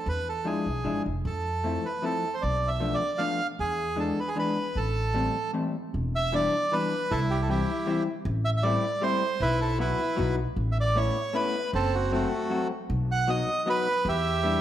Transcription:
0.06 upright bass E2, bandoneon B4
0.29 bandoneon A4
0.45 hollow-body jazz guitar F3 G#3 D4 E4, bandoneon G#4
0.66 upright bass B1
0.84 upright bass G#1, hollow-body jazz guitar F3 G#3 D4 E4
1.06 upright bass F1
1.25 upright bass F2, bandoneon A4
1.64 hollow-body jazz guitar F3 A3 C4 E4
1.85 bandoneon B4
2.02 hollow-body jazz guitar F3 A3 C4 E4, bandoneon A4
2.34 bandoneon C5
2.42 upright bass B1, bandoneon D5
2.68 bandoneon E5
2.80 hollow-body jazz guitar F3 A3 B3 D4
2.94 bandoneon D5
3.18 hollow-body jazz guitar F3 A3 B3 D4, bandoneon F5
3.59 upright bass E2, bandoneon G#4
3.96 hollow-body jazz guitar E3 G#3 B3 D4, bandoneon A4
4.20 bandoneon B4
4.28 bandoneon G#4
4.35 hollow-body jazz guitar E3 G#3 B3 D4, bandoneon B4
4.75 upright bass A1, bandoneon A4
5.14 hollow-body jazz guitar E3 G3 A3 C4
5.53 hollow-body jazz guitar E3 G3 A3 C4
5.94 upright bass E1
6.16 bandoneon E5
6.32 hollow-body jazz guitar E3 G3 B3 D4, bandoneon D5
6.72 hollow-body jazz guitar E3 G3 B3 D4, bandoneon B4
7.11 upright bass C2, bandoneon E4 A4
7.30 bandoneon G4
7.42 bandoneon A4
7.49 hollow-body jazz guitar E3 G3 C4 E4, bandoneon E4 G4
7.86 hollow-body jazz guitar E3 G3 C4 E4
8.25 upright bass A1
8.45 bandoneon E5
8.57 bandoneon E5
8.63 hollow-body jazz guitar G3 A3 C4 E4, bandoneon D5
9.02 hollow-body jazz guitar G3 A3 C4 E4, bandoneon C5
9.40 upright bass B1, bandoneon E4 B4
9.61 bandoneon A4
9.79 hollow-body jazz guitar F#3 B3 E4 F#4, bandoneon E4 B4
10.16 upright bass B1, hollow-body jazz guitar F#3 B3 D#4 F#4
10.56 upright bass A1
10.72 bandoneon E5
10.80 bandoneon D5
10.95 hollow-body jazz guitar A3 B3 C#4 E4, bandoneon C#5
11.33 hollow-body jazz guitar A3 B3 C#4 E4, bandoneon B4
11.73 upright bass F#1, bandoneon C4 A4
11.95 bandoneon F#4
12.12 hollow-body jazz guitar F#3 A3 C4 F#4, bandoneon A3 F#4
12.50 hollow-body jazz guitar F#3 A3 C4 F#4
12.90 upright bass B1
13.12 bandoneon F#5
13.27 hollow-body jazz guitar F#3 B3 D#4 F#4, bandoneon D#5
13.66 hollow-body jazz guitar F#3 B3 D#4 F#4, bandoneon B4
14.05 upright bass E2, bandoneon G4 E5
14.43 hollow-body jazz guitar G3 B3 D4 E4

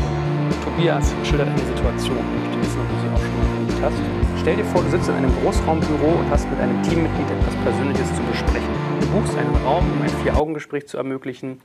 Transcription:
Already playing: overdriven electric guitar D3 A3 D4
0.00 picked electric bass D2, overdriven electric guitar F4, analog synth pad A4 D5 F5 D6
0.24 picked electric bass D3, overdriven electric guitar F3, open hi-hat
0.36 overdriven electric guitar A3 D4 F4
0.49 picked electric bass D2, overdriven electric guitar D3 A3 D4 F4, snare, open hi-hat
0.77 picked electric bass D3, overdriven electric guitar F3, open hi-hat
0.91 muted overdriven electric guitar stroke
1.03 picked electric bass D2, overdriven electric guitar D3 A3 D4 F4, kick, open hi-hat
1.17 overdriven electric guitar A3 D4 F4
1.30 overdriven electric guitar D3 F3 A3 D4 F4, picked electric bass D3, kick, open hi-hat
1.44 muted overdriven electric guitar stroke
1.56 picked electric bass C2, overdriven electric guitar D3 A3 D4 F4, snare, open hi-hat
1.83 picked electric bass A#1, overdriven electric guitar A#2 D3 A#3 D4 F4, analog synth pad A#4, kick, open hi-hat
1.97 overdriven electric guitar A#3 D4 F4
2.10 picked electric bass A#1, overdriven electric guitar A#2 D3 A#3 D4 F4, open hi-hat
2.36 picked electric bass A#2, overdriven electric guitar F3, open hi-hat
2.50 overdriven electric guitar A#3 D4 F4
2.62 picked electric bass A#1, overdriven electric guitar A#2 D3 A#3 D4 F4, snare, open hi-hat
2.89 picked electric bass A#2, overdriven electric guitar F3, open hi-hat
3.03 muted overdriven electric guitar stroke
3.16 picked electric bass A#1, overdriven electric guitar D3 A#3 D4 F4, kick, open hi-hat
3.30 overdriven electric guitar A#3 D4 F4
3.41 picked electric bass A#2, overdriven electric guitar D3 F3 A#3 D4, kick, open hi-hat
3.45 overdriven electric guitar F4
3.57 muted overdriven electric guitar stroke
3.69 picked electric bass A#1, overdriven electric guitar A#2 D3 A#3 D4 F4, snare, open hi-hat
3.95 picked electric bass G1, overdriven electric guitar D3 F3 A#3 D4 F4, open hi-hat
4.09 overdriven electric guitar A#3 D4 F4
4.22 picked electric bass F1, overdriven electric guitar F2 C3 F3 A3 C4 F4, analog synth pad A4 C5 C6, kick, open hi-hat
4.49 picked electric bass F2, overdriven electric guitar C3, open hi-hat
4.61 overdriven electric guitar F3 A3 C4 F4
4.75 picked electric bass F1, overdriven electric guitar F2 C3 F3 A3 C4 F4, snare, open hi-hat
5.02 picked electric bass F2, overdriven electric guitar F3, open hi-hat
5.16 muted overdriven electric guitar stroke
5.28 picked electric bass F1, overdriven electric guitar F3 A3 C4 F4, kick, open hi-hat
5.42 overdriven electric guitar F3 A3 C4 F4
5.54 picked electric bass F2, overdriven electric guitar F3 A3 C4 F4, kick, open hi-hat
5.68 muted overdriven electric guitar stroke
5.81 picked electric bass F1, overdriven electric guitar F2 C3 F3 A3 C4 F4, snare, open hi-hat
6.08 picked electric bass D2, overdriven electric guitar F3 A3 C4 F4, open hi-hat
6.21 overdriven electric guitar F3 A3 C4 F4
6.34 picked electric bass G1, overdriven electric guitar G2 D3 F3 G3 B3 G4, analog synth pad G4 D5 B5, kick, open hi-hat
6.61 picked electric bass G2, overdriven electric guitar D3, open hi-hat
6.75 overdriven electric guitar F3 G3 B3 G4
6.88 picked electric bass G1, overdriven electric guitar G2 D3 F3 G3 B3 G4, snare, open hi-hat
7.14 picked electric bass G2, overdriven electric guitar F3, open hi-hat
7.29 muted overdriven electric guitar stroke
7.41 picked electric bass G1, overdriven electric guitar F3 G3 B3 G4, kick, open hi-hat
7.54 overdriven electric guitar F3 G3 B3 G4
7.67 picked electric bass G2, overdriven electric guitar F3 G3 B3 G4, open hi-hat
7.81 muted overdriven electric guitar stroke
7.94 picked electric bass E2, overdriven electric guitar G2 D3 F3 G3 B3 G4, snare, open hi-hat
8.21 picked electric bass D2, overdriven electric guitar F3 G3 B3 G4, open hi-hat
8.34 overdriven electric guitar F3 G3 B3 G4
8.47 picked electric bass D2, overdriven electric guitar D3 A3 D4 F4, analog synth pad A4 D6, kick, crash
8.74 picked electric bass D3, overdriven electric guitar F3, open hi-hat
8.88 overdriven electric guitar A3 D4 F4
9.01 picked electric bass D2, overdriven electric guitar D3 A3 D4 F4, snare, open hi-hat
9.27 picked electric bass D3, overdriven electric guitar F3, open hi-hat
9.41 muted overdriven electric guitar stroke
9.54 picked electric bass D2, overdriven electric guitar D3 A3 D4 F4, kick, open hi-hat
9.67 overdriven electric guitar A3 D4 F4
9.81 overdriven electric guitar D3 F3 A3 D4 F4, picked electric bass D3, kick, open hi-hat
9.95 muted overdriven electric guitar stroke
10.07 picked electric bass D2, overdriven electric guitar D3 A3 D4 F4, snare, open hi-hat
10.34 picked electric bass A#1, overdriven electric guitar A#2 D3 A#3, analog synth pad A#4 F5, kick, crash

